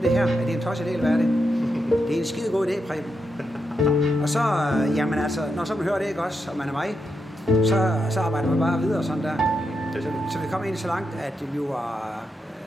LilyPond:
<<
  \new Staff \with { instrumentName = "Felt piano" } { \time 4/4 \key d \minor \tempo 4 = 65 c''2 bes'2 | a'4. f'2 r8 | a'2 a''2 | }
  \new Staff \with { instrumentName = "Felt piano" } { \clef bass \time 4/4 \key d \minor bes,4 <f bes d'>2. | d4 <f a d'>2. | a,4 <e c' e'>2. | }
>>